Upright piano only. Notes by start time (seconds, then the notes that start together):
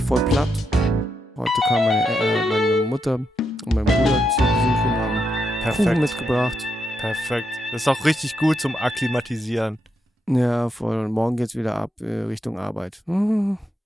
0.15 F#3 B3 D4 E4 B4
0.72 G3 B3 C#4 E4 A4
3.86 G#3 C4 D4 F4 G4
4.38 A2 A3 C#4 G4 B4
4.92 E5
4.99 G5
5.07 B5
5.16 E6
5.26 G6
5.37 B6
5.49 E7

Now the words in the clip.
voll platt. Heute kam meine, äh, meine Mutter und mein Bruder zu Besuch und haben Kuchen Perfekt. mitgebracht. Perfekt. Das ist auch richtig gut zum Akklimatisieren. Ja, voll. Und morgen geht's wieder ab äh, Richtung Arbeit.